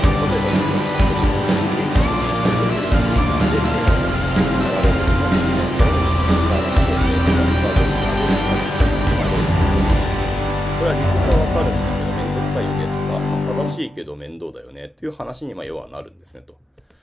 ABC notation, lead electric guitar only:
X:1
M:4/4
L:1/8
Q:1/4=123
K:Gmix
V:1 name="Lead electric guitar"
d B2 B2 z3 | d2 d e f d f f- | f3 e f3 z | d3 e e g2 g- |
g6 z2 | z8 | z8 |]